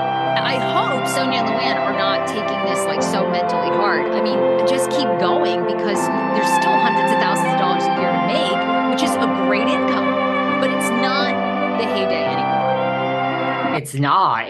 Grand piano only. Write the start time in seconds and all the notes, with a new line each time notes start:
Already playing: C2
0.26 E5
0.61 G4
0.95 G3
1.29 G2
1.63 G4
1.96 E5
2.31 G4
2.64 G3
2.98 F2
3.32 F5
3.65 F4
3.98 A3
4.31 C3
4.63 F4
4.96 F5
5.29 F4
5.61 A3
5.94 E2
6.27 C5
6.61 G4
6.95 C4
7.29 E3
7.63 G4
7.98 F2
8.33 C4
8.67 A4 C5
9.02 G2
9.39 C5
9.75 G4
10.12 C4
10.48 D3
10.84 G4
11.19 G2
11.54 D4
11.90 G4 B4
12.26 C2
12.61 C5
12.96 G4
13.31 E4
13.64 G2